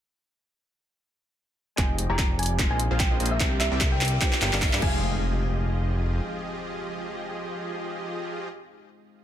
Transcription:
1.76 F1 F3 G#3 C4 D#4 F4 G4 G#4 D#5 G5 G#5, kick, clap, closed hi-hat, riser
1.98 closed hi-hat
2.10 F1 F3 F4 G4 G#4 D5 A#5
2.19 kick, clap, closed hi-hat
2.39 G#5, closed hi-hat
2.43 closed hi-hat
2.46 closed hi-hat
2.57 G#3 C4 D#4 F4, kick, clap, closed hi-hat
2.70 A#1 A#3 F4 G#4 C5 D#5 G#5
2.79 closed hi-hat
2.91 A#1 A#3 F4 G#4 C5 F5
3.00 G5, kick, clap, closed hi-hat
3.11 A#1 A#3 F4 G#4 C5 D#5
3.20 A#1 A#3 F4 G#4 C5 D#5, closed hi-hat
3.26 closed hi-hat
3.31 E5
3.38 C2 A#3 C4 D4 E4 G4 D5, kick, clap, closed hi-hat
3.42 G4
3.60 E5, clap, closed hi-hat
3.72 C2 C4 G4 A#4 D5 E5
3.81 kick, clap, closed hi-hat
3.92 G5
4.01 clap, closed hi-hat
4.05 closed hi-hat
4.08 closed hi-hat
4.19 A#3 D4 F4 G4 G5, kick, clap, closed hi-hat
4.33 clap
4.42 G1 G3 G4 A#4 D5 G5, clap, closed hi-hat
4.53 G1 G3 G4 A#4 D5 F5, clap
4.62 kick, clap, closed hi-hat
4.73 G2 G3 G4 A#4 D5 F5, clap
4.79 F1 F3 G#3 C4 F4 G4 G#4 D#5 G#5, kick, crash, impact
4.83 D#4 F5

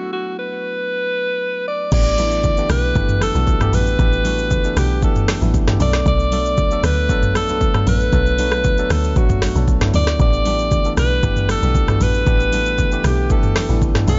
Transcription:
Already playing: F#3 A3 B3 D4 E4 F#4
0.13 F#4
0.38 B4
1.67 D5
1.92 A1 E3 A3 B3 D4 G4 D5, kick, crash, shaker
2.06 shaker
2.18 E3 A3 B3 D4 E4, open hi-hat, high conga, shaker
2.31 shaker
2.43 kick, low conga, shaker
2.57 E3 A3 B3 D4 G4, shaker
2.70 B1 B4, cross-stick, open hi-hat, high conga, low conga, shaker
2.95 G1 E3 A3 B3 D4 G4, kick, shaker
3.09 mid tom, shaker
3.21 A4, cross-stick, open hi-hat, high conga, shaker
3.35 B1 E3 A3 B3 D4 F#4, high conga, shaker
3.47 kick, low conga, shaker
3.61 E3 A3 B3 D4 G4, cross-stick, mid tom, shaker
3.73 A1 B4, open hi-hat, high conga, shaker
3.87 shaker
3.99 A1 E3 A3 B3 D4 G4, kick, shaker
4.13 shaker
4.25 E3 A3 B3 D4 F#4, open hi-hat, high conga, shaker
4.38 shaker
4.51 kick, low conga, shaker
4.64 E3 A3 B3 D4 A4, shaker
4.77 B1 G4, cross-stick, open hi-hat, high conga, low conga, shaker
5.02 G1 E3 A3 B3 D4 G4 A4, kick, shaker
5.16 mid tom, shaker
5.28 cross-stick, snare, open hi-hat, high conga, shaker
5.42 A1 E3 A3 B3 D4 E4, high conga, shaker
5.54 kick, low conga, shaker
5.68 E3 A3 B3 D4 G4, cross-stick, snare, mid tom, shaker
5.80 B1 F#3 A3 B3 D4 A4 D5, open hi-hat, high conga, shaker
5.93 cross-stick, snare, shaker
6.06 B1 D5, kick, shaker
6.20 shaker
6.32 F#3 A3 B3 D4 A4, open hi-hat, high conga, shaker
6.45 shaker
6.57 kick, low conga, shaker
6.71 F#3 A3 B3 D4 A4, shaker
6.83 D2 B4, cross-stick, open hi-hat, high conga, low conga, shaker
7.09 A1 F#3 A3 B3 D4 A4, kick, shaker
7.23 mid tom, shaker
7.35 A4, cross-stick, open hi-hat, high conga, shaker
7.49 B1 F#3 A3 B3 D4 B4, high conga, shaker
7.60 kick, low conga, shaker
7.74 F#3 A3 B3 D4 A4, cross-stick, mid tom, shaker
7.87 A1 B4, open hi-hat, high conga, shaker
8.00 shaker
8.13 B1 F#3 A3 B3 D4 A4, kick, shaker
8.26 shaker
8.38 F#3 A3 B3 D4 B4, open hi-hat, high conga, shaker
8.52 cross-stick, shaker
8.64 kick, low conga, shaker
8.78 F#3 A3 B3 D4 A4, shaker
8.90 D2 A4, cross-stick, open hi-hat, high conga, low conga, shaker
9.04 shaker
9.16 A1 F#3 A3 B3 D4 F#4, kick, shaker
9.29 kick, mid tom, shaker
9.42 cross-stick, snare, open hi-hat, high conga, shaker
9.55 B1 F#3 A3 B3 D4 A4, high conga, shaker
9.67 kick, low conga, shaker
9.81 F#3 A3 B3 D4 E4, cross-stick, snare, mid tom, shaker
9.94 D2 D5, open hi-hat, high conga, shaker
10.07 cross-stick, snare, shaker
10.20 A1 E3 A3 B3 D4 G4 D5, kick, shaker
10.33 shaker
10.45 E3 A3 B3 D4 G4, open hi-hat, high conga, shaker
10.59 shaker
10.71 kick, low conga, shaker
10.85 E3 A3 B3 D4 A4, shaker
10.97 B1 B4, cross-stick, open hi-hat, high conga, low conga, shaker
11.23 G1 E3 A3 B3 D4 G4, kick, shaker
11.36 mid tom, shaker
11.49 A4, cross-stick, open hi-hat, high conga, shaker
11.62 B1 E3 A3 B3 D4 G4, high conga, shaker
11.75 kick, low conga, shaker
11.88 E3 A3 B3 D4 F#4, cross-stick, mid tom, shaker
12.01 A1 B4, open hi-hat, high conga, shaker
12.14 shaker
12.27 A1 E3 A3 B3 D4 G4, kick, shaker
12.40 shaker
12.53 E3 A3 B3 D4 A4, open hi-hat, high conga, shaker
12.66 shaker
12.78 kick, low conga, shaker
12.92 E3 A3 B3 D4 G4, shaker
13.04 B1 G4, cross-stick, open hi-hat, high conga, low conga, shaker
13.30 G1 E3 A3 B3 D4 G4 A4, kick, shaker
13.43 mid tom, shaker
13.56 cross-stick, snare, open hi-hat, high conga, shaker
13.69 A1 E3 A3 B3 D4 E4, high conga, shaker
13.82 kick, low conga, shaker
13.95 E3 A3 B3 D4 A4, cross-stick, snare, mid tom, shaker
14.08 B1 F#3 A3 B3 D4 A4, open hi-hat, high conga, shaker

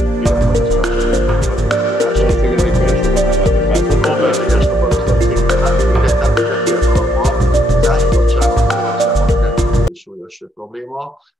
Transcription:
Already playing: F3 A#3 D4 D5
0.25 G1 D5, kick, darbuka tek, cabasa
0.41 low conga, darbuka dum, cabasa
0.55 A#4, cabasa
0.70 D1, darbuka tek, cabasa
0.76 G4
0.84 F4, finger snap, darbuka ka, cabasa
1.00 cabasa
1.13 G1 C5, cabasa
1.29 darbuka tek, darbuka dum
1.42 G4, kick, cabasa
1.57 G1, darbuka dum, cabasa
1.71 D5, finger snap, cabasa
2.00 A#4, cabasa
2.15 G1, cabasa
2.29 F4, kick, cabasa
2.45 darbuka ka, darbuka tek
2.58 G1 C5, kick, darbuka tek, cabasa
2.74 low conga, cabasa
2.88 G4, cabasa
3.03 D1, cabasa
3.16 D5, darbuka ka, cabasa
3.32 cabasa
3.46 G1 A#4, kick, cabasa
3.75 F4, cabasa
3.90 G1, darbuka dum, cabasa
4.04 C5, finger snap, cabasa
4.33 G4, cabasa
4.48 A#1, cabasa
4.62 F3 D5, kick, cabasa
4.91 A#1 A#4, kick, darbuka tek, cabasa
5.07 low conga, darbuka dum, cabasa
5.21 F4, cabasa
5.36 F1, darbuka tek, cabasa
5.50 C5, finger snap, darbuka ka, cabasa
5.66 cabasa
5.79 A#1 G4, cabasa
5.95 darbuka tek, darbuka dum
6.08 D5, kick, cabasa
6.23 A#1, darbuka dum, cabasa
6.37 A#4, finger snap, cabasa
6.67 F4, cabasa
6.82 A#1, cabasa
6.95 C5, kick, cabasa
7.11 darbuka ka, darbuka tek
7.25 A#1 G4, kick, darbuka tek, cabasa
7.40 darbuka ka, low conga, cabasa
7.54 D5, cabasa
7.69 F1, low conga, cabasa
7.83 A#4, darbuka ka, cabasa
7.99 cabasa
8.12 A#1 F4, kick, cabasa
8.28 cabasa
8.41 F5, cabasa
8.56 A#1, darbuka dum, cabasa
8.70 G5, finger snap, cabasa
9.00 D5, cabasa
9.15 G1, cabasa
9.29 A#4, kick, cabasa
9.57 G1 F4, kick, darbuka tek, cabasa
9.72 A#3, low conga, darbuka dum, cabasa

